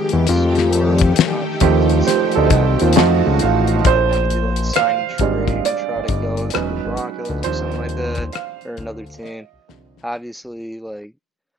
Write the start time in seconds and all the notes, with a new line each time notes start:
Already playing: D#3 G#3 G4
0.09 closed hi-hat
0.13 E2
0.27 F2 D#3 A3, closed hi-hat
0.55 snare, closed hi-hat
0.73 closed hi-hat
0.98 kick, closed hi-hat
1.16 snare, closed hi-hat
1.60 D#2 F3 A3 C4 D#4 G4, kick, closed hi-hat
1.90 closed hi-hat
2.07 G4 C5, snare, closed hi-hat
2.32 A4, closed hi-hat
2.36 D2 D#4
2.50 C2, kick, closed hi-hat
2.79 D#2 C4 F4, closed hi-hat
2.93 F3 A3 F#4, closed hi-hat
2.97 F2 C4 D#4 F#4 A5, snare
3.27 C#2
3.39 A1 F5, closed hi-hat
3.67 closed hi-hat
3.85 A#1 C5, kick, closed hi-hat
4.13 cross-stick, closed hi-hat
4.30 closed hi-hat
4.56 closed hi-hat
4.73 F5, cross-stick, closed hi-hat
5.18 G#1 G3 G#3 C4 D4, kick, closed hi-hat
5.48 kick, closed hi-hat
5.65 D5, closed hi-hat
5.96 G1
6.08 G1, kick, closed hi-hat
6.37 closed hi-hat
6.50 F#3 B4, closed hi-hat
6.54 E1 G#3 C#4 D#4, cross-stick
6.85 G#1
6.97 closed hi-hat
7.25 closed hi-hat
7.29 D2
7.43 D#2 F3 G3 C4 D4 C5, closed hi-hat
7.72 cross-stick, closed hi-hat
7.89 closed hi-hat
8.15 kick, closed hi-hat
8.32 F5, cross-stick, closed hi-hat
8.61 closed hi-hat
8.77 D2, kick, closed hi-hat
9.06 closed hi-hat
9.22 D#5, snare
9.53 C2
9.68 C2 D3 F3 G3 C4, snare
9.97 snare
10.14 G#1, snare
10.43 G#1
10.59 snare
10.87 D2, snare